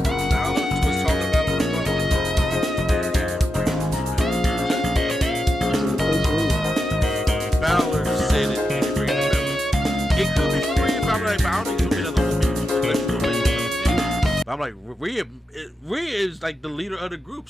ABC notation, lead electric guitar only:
X:1
M:4/4
L:1/16
Q:"Swing 16ths" 1/4=116
K:Bbm
V:1 name="Lead electric guitar"
g4 g4 e4 d2 e2- | e8- e2 z6 | f4 f2 e d f4 z2 e2- | e12 z4 |
z6 d4- d f3 e2 | e2 f4 z8 z2 | z6 d4- d f3 e2 |]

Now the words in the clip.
Balor was talking about on the bump that he, they, they want to bring in a new member for Judgment Day. To replace Rhea. Balor said that they bring in a new member. It could be for Rhea, but I'm like, but I don't think it's gonna be another woman. You unless you want to place with another dude. But I'm like, Rhea, Rhea is like the leader of the group.